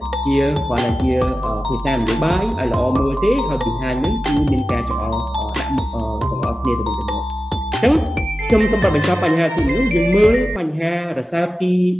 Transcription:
0.00 0.52 C2 loud
0.06 closed hi-hat medium
0.13 0.54 A5 medium
0.13 cross-stick loud
0.13 closed hi-hat medium
0.34 closed hi-hat medium
0.56 0.79 C2 loud
0.56 0.75 A5 medium
0.56 kick loud
0.56 closed hi-hat medium
0.78 0.88 C3 loud
0.78 1.19 G5 medium
0.78 snare loud
0.78 clap medium
0.89 0.99 D#2 loud
0.89 kick loud
0.89 closed hi-hat soft
1.00 1.21 D#2 loud
1.00 kick loud
1.00 closed hi-hat medium
1.00 open hi-hat medium
1.11 closed hi-hat medium
1.21 2.26 G1 loud
1.21 1.41 D6 loud
1.21 kick loud
1.21 closed hi-hat medium
1.43 1.62 C6 medium
1.43 closed hi-hat medium
1.65 1.84 A#5 medium
1.65 closed hi-hat soft
1.72 closed hi-hat medium
1.80 closed hi-hat medium
1.87 2.28 A5 medium
1.87 closed hi-hat medium
1.94 closed hi-hat medium
2.01 closed hi-hat medium
2.08 snare loud
2.08 clap medium
2.08 closed hi-hat medium
2.30 2.53 G1 loud
2.30 2.71 A#5 medium
2.30 kick loud
2.30 closed hi-hat medium
2.52 2.64 G2 loud
2.52 closed hi-hat medium
2.63 2.73 G1 loud
2.74 2.95 G2 loud
2.74 2.93 C6 medium
2.74 kick loud
2.95 4.00 G1 loud
2.95 3.14 D6 medium
2.95 kick loud
2.95 closed hi-hat medium
3.17 3.36 C6 medium
3.17 closed hi-hat medium
3.39 3.58 A#5 medium
3.39 closed hi-hat medium
3.61 4.02 A5 medium
3.61 cross-stick loud
3.61 closed hi-hat medium
3.82 closed hi-hat medium
4.04 4.35 G1 loud
4.04 4.23 A5 medium
4.04 kick loud
4.04 closed hi-hat medium
4.26 4.67 G5 medium
4.26 snare loud
4.26 clap medium
4.37 4.47 G1 loud
4.37 kick loud
4.37 closed hi-hat medium
4.48 4.68 G2 loud
4.48 kick loud
4.59 closed hi-hat medium
4.69 5.74 C2 loud
4.69 4.88 D6 loud
4.69 kick loud
4.69 closed hi-hat medium
4.91 5.10 C6 medium
4.91 closed hi-hat medium
5.13 5.32 A#5 medium
5.13 closed hi-hat soft
5.20 closed hi-hat medium
5.27 closed hi-hat medium
5.34 5.75 A5 medium
5.34 closed hi-hat medium
5.42 closed hi-hat medium
5.49 closed hi-hat medium
5.56 snare loud
5.56 clap medium
5.56 closed hi-hat medium
5.78 6.20 C2 loud
5.78 6.19 A#5 medium
5.78 kick loud
5.78 closed hi-hat medium
6.00 closed hi-hat medium
6.21 6.42 C3 loud
6.21 6.41 C6 medium
6.21 kick loud
6.43 7.48 C2 loud
6.43 6.62 D6 loud
6.43 kick loud
6.43 closed hi-hat medium
6.65 6.84 C6 medium
6.65 closed hi-hat medium
6.86 7.06 A#5 medium
6.86 closed hi-hat soft
6.94 closed hi-hat medium
7.01 closed hi-hat medium
7.08 7.49 A5 medium
7.08 cross-stick loud
7.08 closed hi-hat medium
7.30 closed hi-hat medium
7.51 7.75 C2 loud
7.51 7.71 A5 medium
7.51 kick loud
7.51 closed hi-hat medium
7.73 7.84 C3 medium
7.73 8.14 G5 medium
7.73 snare loud
7.73 clap medium
7.84 7.95 D#2 loud
7.84 kick loud
7.84 closed hi-hat soft
7.95 8.16 D#2 loud
7.95 kick medium
7.95 closed hi-hat medium
7.95 open hi-hat medium
8.06 closed hi-hat medium
8.17 8.48 G1 loud
8.17 8.36 D7 loud
8.17 kick loud
8.17 closed hi-hat medium
8.39 8.60 A4 medium
8.39 8.58 C7 medium
8.50 8.73 G1 loud
8.50 kick medium
8.50 closed hi-hat medium
8.60 9.43 C5 medium
8.60 8.80 A#6 medium
8.71 8.82 A#1 loud
8.82 9.24 G2 loud
8.82 9.23 A6 medium
8.82 kick medium
8.82 closed hi-hat medium
8.93 closed hi-hat medium
9.04 snare loud
9.04 clap medium
9.26 9.67 A#6 medium
9.37 closed hi-hat medium
9.47 9.68 A#4 medium
9.58 10.21 G1 loud
9.58 kick loud
9.58 closed hi-hat medium
9.69 9.90 C5 medium
9.69 9.88 C7 medium
9.69 closed hi-hat medium
9.91 10.32 D5 loud
9.91 10.10 D7 loud
9.91 closed hi-hat medium
10.13 10.32 C7 medium
10.13 closed hi-hat medium
10.18 closed hi-hat medium
10.24 10.55 G1 loud
10.24 kick medium
10.24 closed hi-hat soft
10.29 closed hi-hat soft
10.34 10.53 A#6 medium

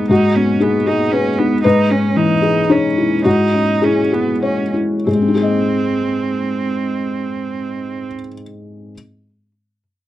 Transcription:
0.00 0.09 G#2 soft
0.00 0.12 B3 soft
0.00 0.26 D#4 soft
0.00 0.12 G#4 soft
0.00 0.13 B4 medium
0.09 1.60 G#2 soft
0.09 0.37 D#4 medium
0.09 0.58 F#4 medium
0.35 0.76 B3 soft
0.35 0.64 C#4 soft
0.60 0.88 B3 soft
0.60 1.02 D#4 soft
0.60 0.86 G#4 soft
0.87 1.13 D#4 soft
0.87 1.28 G#4 soft
1.12 1.40 C#4 soft
1.12 1.54 B4 soft
1.38 1.63 B3 soft
1.38 1.65 D#4 soft
1.63 3.22 G#2 medium
1.63 1.92 D#4 medium
1.63 2.39 B4 medium
1.90 2.32 C#4 soft
1.90 2.18 C#4 soft
2.16 2.59 E3 soft
2.16 2.73 D#4 medium
2.42 2.86 G#4 soft
2.70 3.25 C#4 soft
2.70 3.21 D#4 medium
2.70 3.14 C#5 soft
2.98 3.42 E4 soft
3.24 5.04 G#2 soft
3.24 3.86 D#4 medium
3.24 3.78 F#4 medium
3.54 4.00 C#4 soft
3.82 4.15 C#4 soft
3.82 4.31 E4 soft
3.82 4.10 G#4 soft
4.12 4.42 B3 soft
4.12 4.62 G#4 soft
4.43 4.74 C#4 soft
4.43 4.94 C#5 soft
4.74 5.07 E4 soft
5.07 8.05 G#2 soft
5.07 8.07 C4 soft
5.07 5.34 G#4 soft
5.15 8.13 G#3 soft
5.22 8.20 C4 soft
5.28 8.27 D#4 soft
5.35 8.33 G#4 soft
5.42 8.40 D#5 soft

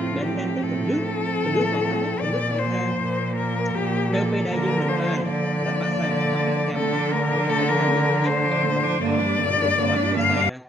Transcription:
0.00 0.53 A2 medium
0.00 0.22 F3 soft
0.00 0.22 C4 soft
0.00 0.23 F4 medium
0.22 1.01 F3 soft
0.22 1.01 C4 soft
0.22 0.65 G4 medium
0.62 1.32 A2 soft
0.62 2.21 A4 medium
1.02 1.79 F3 soft
1.02 1.79 C4 soft
1.42 2.11 A2 medium
1.81 2.19 F3 soft
1.81 2.19 C4 soft
2.20 2.88 A#2 medium
2.20 2.60 D5 medium
2.58 3.35 F3 soft
2.58 3.35 A#3 soft
2.58 3.36 C5 medium
2.97 3.66 A#2 medium
3.35 4.10 F3 soft
3.35 4.10 A#3 soft
3.35 3.76 A#4 medium
3.75 4.41 A#2 medium
3.75 4.15 G4 medium
4.11 4.48 F3 soft
4.11 4.47 A#3 soft
4.11 4.54 A4 medium
4.48 5.15 D3 medium
4.48 4.86 F3 medium
4.48 4.85 A#3 soft
4.52 4.90 A#4 medium
4.87 5.61 F3 medium
4.87 5.61 A#3 soft
4.87 5.26 C5 medium
5.25 5.91 D3 medium
5.25 6.73 D5 medium
5.62 6.36 F3 medium
5.62 6.36 A#3 medium
6.00 6.66 D3 medium
6.37 6.74 F3 soft
6.37 6.73 A#3 soft
6.74 8.98 D3 medium
6.74 6.96 D3 medium
6.74 6.94 A3 medium
6.74 7.13 A4 medium
6.93 7.15 F3 soft
6.93 7.14 D4 medium
7.11 7.33 D3 medium
7.11 7.33 A3 soft
7.11 7.51 A#4 medium
7.32 7.49 F3 medium
7.32 7.49 D4 medium
7.49 7.70 D3 medium
7.49 7.70 A3 medium
7.49 7.70 A4 loud
7.69 7.89 F3 medium
7.69 7.89 D4 soft
7.69 8.28 A#4 medium
7.88 8.08 D3 medium
7.88 8.08 A3 medium
8.06 8.25 F3 soft
8.06 8.25 D4 medium
8.26 8.46 D3 medium
8.26 8.45 A3 soft
8.26 9.03 C5 medium
8.44 8.65 F3 soft
8.44 8.65 D4 medium
8.63 8.84 D3 medium
8.63 8.84 A3 medium
8.82 9.01 F3 medium
8.82 9.01 D4 medium
9.01 10.49 G2 medium
9.01 9.22 D3 medium
9.01 9.21 A#3 medium
9.01 10.16 D5 loud
9.19 9.41 G3 medium
9.19 9.40 D4 medium
9.39 9.61 D3 medium
9.39 9.59 A#3 soft
9.57 9.77 G3 medium
9.57 9.77 D4 medium
9.77 9.99 D3 medium
9.77 9.97 A#3 medium
9.95 10.18 G3 medium
9.95 10.18 D4 medium
10.16 10.38 D3 medium
10.16 10.37 A#3 medium
10.16 10.49 F5 loud
10.36 10.49 G3 medium
10.36 10.49 D4 medium

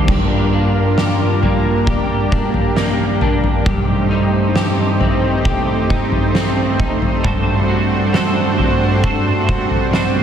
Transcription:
0.00 0.17 D#3 medium
0.00 0.10 G3 medium
0.00 1.42 A#3 medium
0.00 0.52 D4 medium
0.08 3.64 G2 medium
0.08 3.63 G3 medium
0.08 3.63 A#3 medium
0.08 3.63 D4 medium
0.08 1.86 F4 medium
0.08 0.98 G4 medium
0.08 3.63 A#4 medium
0.08 kick loud
0.08 floor tom loud
0.08 crash medium
0.53 2.31 D4 soft
0.98 1.86 G4 medium
0.98 snare medium
1.43 2.75 A#3 medium
1.43 floor tom medium
1.87 3.66 G4 medium
1.87 3.65 G4 medium
1.87 kick medium
1.87 floor tom medium
2.32 3.20 D4 soft
2.32 kick medium
2.54 floor tom medium
2.76 3.75 A#3 medium
2.76 snare medium
3.21 3.75 D4 medium
3.21 floor tom medium
3.44 floor tom medium
3.66 7.23 G2 medium
3.66 10.23 G2 medium
3.66 10.23 A3 medium
3.66 10.23 C4 medium
3.66 7.21 D#4 medium
3.66 4.54 G4 medium
3.66 7.21 G4 medium
3.66 10.23 C5 medium
3.66 kick medium
3.66 floor tom loud
4.11 5.89 D#4 medium
4.56 5.44 G4 medium
4.56 snare loud
5.00 6.34 C4 medium
5.00 floor tom medium
5.45 7.24 G4 medium
5.45 kick medium
5.45 floor tom medium
5.90 6.78 D#4 medium
5.90 kick medium
6.12 floor tom medium
6.35 7.72 C4 medium
6.35 snare medium
6.79 7.33 D#4 medium
6.79 kick medium
6.79 floor tom medium
7.02 floor tom medium
7.24 10.23 G2 medium
7.24 7.69 G3 medium
7.24 7.70 A3 medium
7.24 10.23 D4 medium
7.24 7.70 D4 medium
7.24 10.23 F#4 medium
7.24 7.70 F#4 medium
7.24 8.13 A4 medium
7.24 kick loud
7.24 floor tom loud
7.28 7.67 C5 medium
7.68 9.47 F#4 medium
7.68 8.15 F#4 soft
7.68 8.14 C5 soft
7.74 8.14 D4 soft
8.13 8.58 G3 medium
8.13 8.59 A3 medium
8.13 8.60 D4 medium
8.13 8.60 F#4 medium
8.13 9.02 A4 medium
8.13 8.57 C5 medium
8.13 snare loud
8.58 9.93 C4 medium
8.58 9.04 F#4 soft
8.58 9.03 C5 medium
8.58 floor tom medium
8.63 9.03 D4 soft
9.02 9.47 A3 medium
9.02 9.49 D4 medium
9.02 9.49 F#4 medium
9.02 10.23 A4 medium
9.02 kick medium
9.07 9.45 C5 medium
9.47 10.23 F#4 medium
9.47 9.94 F#4 soft
9.47 9.92 C5 medium
9.47 kick medium
9.53 9.93 D4 soft
9.71 floor tom medium
9.92 10.23 G3 medium
9.92 10.23 A3 medium
9.92 10.23 C4 medium
9.92 10.23 D4 medium
9.92 10.23 F#4 medium
9.92 10.23 C5 medium
9.92 snare medium

